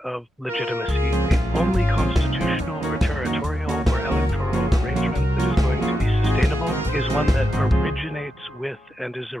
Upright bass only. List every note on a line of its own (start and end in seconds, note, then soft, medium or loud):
0.88 1.24 C#2 medium
1.31 1.67 A#1 loud
1.74 1.94 G#1 medium
1.98 2.14 A#1 medium
2.16 2.37 C2 medium
2.41 2.56 A#1 medium
2.60 2.96 D#2 medium
3.02 3.38 F2 medium
3.44 3.87 D#2 medium
3.87 4.08 A#1 loud
4.11 4.27 C#2 medium
4.29 4.66 F#1 medium
4.72 5.09 A#1 loud
5.16 5.52 C2 loud
5.57 5.78 C#2 medium
6.00 6.37 G#1 loud
6.43 6.79 A#1 medium
6.85 7.22 A#1 medium
7.28 7.49 G#1 medium
7.53 7.69 G#1 medium
7.71 7.94 C#2 medium